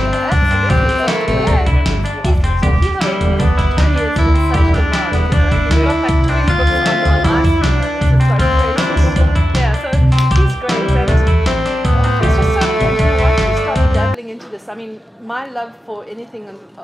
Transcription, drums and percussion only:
0.13 closed hi-hat soft
0.32 kick medium
0.32 closed hi-hat medium
0.51 closed hi-hat soft
0.70 kick medium
0.70 closed hi-hat medium
0.89 snare soft
0.89 closed hi-hat soft
1.08 snare loud
1.08 closed hi-hat medium
1.28 closed hi-hat soft
1.47 kick medium
1.47 closed hi-hat medium
1.66 kick medium
1.66 closed hi-hat soft
1.86 snare medium
1.86 closed hi-hat medium
2.06 closed hi-hat medium
2.25 kick medium
2.25 closed hi-hat medium
2.44 closed hi-hat medium
2.63 kick loud
2.63 closed hi-hat medium
2.82 snare soft
2.82 closed hi-hat medium
3.01 snare loud
3.01 closed hi-hat medium
3.21 closed hi-hat medium
3.40 kick medium
3.40 closed hi-hat medium
3.59 kick medium
3.59 snare soft
3.59 closed hi-hat soft
3.78 snare medium
3.78 closed hi-hat medium
3.97 closed hi-hat medium
4.16 kick medium
4.16 snare soft
4.16 closed hi-hat medium
4.35 closed hi-hat medium
4.54 kick medium
4.54 closed hi-hat medium
4.74 kick medium
4.74 snare soft
4.74 closed hi-hat soft
4.93 snare medium
4.93 closed hi-hat medium
5.13 snare soft
5.13 closed hi-hat medium
5.32 kick medium
5.32 closed hi-hat medium
5.51 kick medium
5.51 closed hi-hat soft
5.71 snare medium
5.71 closed hi-hat medium
5.90 closed hi-hat medium
6.09 kick loud
6.09 closed hi-hat medium
6.28 closed hi-hat soft
6.48 kick medium
6.48 closed hi-hat medium
6.67 closed hi-hat soft
6.86 snare loud
6.86 closed hi-hat medium
7.05 closed hi-hat soft
7.24 kick medium
7.24 closed hi-hat medium
7.44 kick medium
7.44 closed hi-hat soft
7.64 snare medium
7.64 closed hi-hat medium
7.82 closed hi-hat soft
8.01 kick medium
8.01 closed hi-hat medium
8.21 closed hi-hat soft
8.39 kick medium
8.39 closed hi-hat medium
8.59 closed hi-hat soft
8.78 snare medium
8.78 closed hi-hat medium
8.97 closed hi-hat medium
9.16 kick medium
9.16 closed hi-hat medium
9.35 kick medium
9.35 closed hi-hat medium
9.55 snare medium
9.55 closed hi-hat medium
9.74 closed hi-hat soft
9.93 kick medium
9.93 closed hi-hat medium
10.12 snare soft
10.12 closed hi-hat medium
10.31 kick medium
10.31 closed hi-hat medium
10.50 closed hi-hat soft
10.69 snare loud
10.69 closed hi-hat medium
10.89 closed hi-hat medium
11.08 kick medium
11.08 snare soft
11.08 closed hi-hat medium
11.27 kick medium
11.27 closed hi-hat soft
11.46 snare medium
11.46 closed hi-hat medium
11.66 snare soft
11.66 closed hi-hat medium
11.85 kick loud
11.85 closed hi-hat medium
12.04 closed hi-hat medium
12.23 kick medium
12.23 closed hi-hat medium
12.42 kick medium
12.42 closed hi-hat soft
12.61 snare loud
12.61 closed hi-hat medium
12.80 closed hi-hat medium
12.99 kick medium
12.99 closed hi-hat medium
13.18 kick medium
13.18 snare soft
13.18 closed hi-hat soft
13.38 snare medium
13.38 closed hi-hat medium
13.57 closed hi-hat soft
13.76 kick medium
13.76 closed hi-hat medium
13.94 closed hi-hat soft

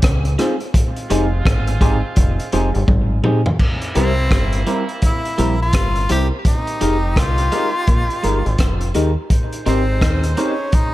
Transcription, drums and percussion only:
0.02 kick loud
0.02 cross-stick loud
0.02 closed hi-hat loud
0.25 closed hi-hat soft
0.39 cross-stick medium
0.39 closed hi-hat medium
0.60 closed hi-hat soft
0.74 kick loud
0.74 closed hi-hat medium
0.96 closed hi-hat soft
1.10 closed hi-hat medium
1.45 kick loud
1.45 cross-stick loud
1.45 closed hi-hat medium
1.67 closed hi-hat medium
1.81 kick medium
1.81 closed hi-hat medium
2.16 kick loud
2.16 closed hi-hat medium
2.40 closed hi-hat soft
2.52 closed hi-hat medium
2.75 closed hi-hat soft
2.88 kick loud
2.88 high tom medium
3.24 mid tom medium
3.46 floor tom medium
3.59 kick loud
3.59 crash medium
3.82 closed hi-hat soft
3.95 closed hi-hat medium
4.31 kick loud
4.31 cross-stick loud
4.31 closed hi-hat medium
4.53 closed hi-hat medium
4.67 closed hi-hat medium
4.89 closed hi-hat soft
5.02 kick medium
5.02 closed hi-hat medium
5.25 closed hi-hat soft
5.38 closed hi-hat medium
5.73 kick loud
5.73 cross-stick loud
5.73 closed hi-hat loud
5.96 closed hi-hat medium
6.09 cross-stick medium
6.09 closed hi-hat medium
6.45 kick loud
6.45 closed hi-hat medium
6.67 closed hi-hat soft
6.81 closed hi-hat medium
7.16 kick loud
7.16 cross-stick loud
7.16 closed hi-hat medium
7.38 closed hi-hat medium
7.52 closed hi-hat medium
7.87 kick loud
7.87 closed hi-hat medium
8.10 closed hi-hat soft
8.24 closed hi-hat medium
8.46 closed hi-hat soft
8.58 kick loud
8.58 cross-stick loud
8.58 closed hi-hat loud
8.81 closed hi-hat soft
8.95 closed hi-hat medium
9.30 kick loud
9.30 closed hi-hat medium
9.53 closed hi-hat soft
9.66 closed hi-hat medium
10.01 kick loud
10.01 cross-stick loud
10.01 closed hi-hat medium
10.23 closed hi-hat medium
10.37 closed hi-hat medium
10.72 kick loud
10.72 closed hi-hat medium

